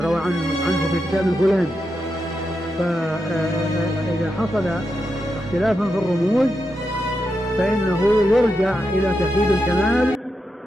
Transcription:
Already playing: double bass section C#2, cello section G#3, violin section C#4 D#4 G#5, viola section G#4
0.18 double bass section E2, violin section B3 G4 C#6, cello section C#4, viola section C#5
1.11 cello section G3, viola section G4, violin section G5
1.56 cello section E3, viola section E4, violin section E5
2.92 double bass section G#1, cello section D#3, violin section D#4 D#5, viola section D#4
4.34 cello section C#3, viola section C#4, violin section C#5
5.78 double bass section B1, cello section D#3, violin section B3 D#5, viola section D#4
6.76 viola section B4, violin section B5, flute B5, oboe B5
7.26 violin section B3 A5, viola section A4, flute A5, oboe A5
7.74 violin section C#4
7.98 viola section B4, violin section B5, flute B5, oboe B5
8.22 violin section D#4 A5, viola section A4, flute A5
8.26 oboe A5
8.47 viola section F#4, violin section F#5, flute F#5, oboe F#5
8.70 double bass section C#2, cello section C#2, timpani C#3, french horn section C#4 E4, viola section G#4, violin section E5 G#5, flute G#5, oboe G#5
10.11 double bass section D#2, cello section D#2, flute F#5

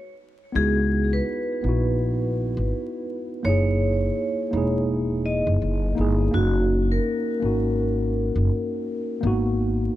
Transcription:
0.52 upright bass C#2, tine electric piano B3 D#4, vibraphone G#4
0.56 tine electric piano E4 F#4
1.13 vibraphone B4
1.63 upright bass A#1, tine electric piano B3 D#4 E4
1.69 tine electric piano F#4
2.57 upright bass G#1
3.43 upright bass F#1, tine electric piano A#3 D#4, vibraphone C#5
3.47 tine electric piano E4 G#4
4.51 upright bass E1, tine electric piano A#3 D#4
4.55 tine electric piano E4 G#4
5.26 vibraphone D#5
5.47 upright bass F#1
5.62 upright bass F#1
5.95 upright bass G1, tine electric piano A#3 D#4 E4
6.01 tine electric piano G#4
6.31 upright bass F#1, tine electric piano A#3 C#4 D#4, vibraphone F#4
6.37 tine electric piano F#4
6.92 vibraphone A#4
7.39 upright bass G#1, tine electric piano A#3 C#4 D#4
7.45 tine electric piano F#4
8.36 upright bass F#1
9.21 upright bass G#1, tine electric piano A#3 B3 D#4
9.27 tine electric piano F#4

